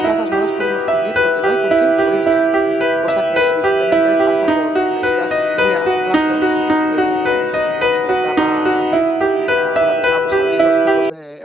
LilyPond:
\new Staff \with { instrumentName = "Grand piano" } { \time 4/4 \key b \phrygian \tempo 4 = 108 e'8 g'8 b'8 e''8 b'8 g'8 e'8 g'8 | e'8 g'8 b'8 e''8 b'8 g'8 e'8 g'8 | dis'8 fis'8 b'8 dis''8 b'8 fis'8 dis'8 fis'8 | dis'8 fis'8 b'8 dis''8 b'8 fis'8 dis'8 fis'8 |
e'8 g'8 b'8 e''8 b'8 g'8 e'8 g'8 | }